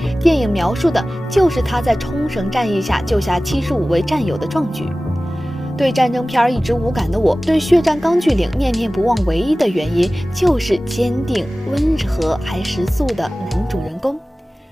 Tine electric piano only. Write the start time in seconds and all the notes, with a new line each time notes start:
0.01 B2 B3 D4 A4
0.06 C#5
3.49 D3 D4 E4 F4
3.54 C5
6.97 F#3 C#4 E4 G#4
7.01 A4
10.45 G#2 G#3 B3 F#4
10.49 A#4
13.31 B4 G#5
13.51 A#4 F#5
13.75 F#4 D#5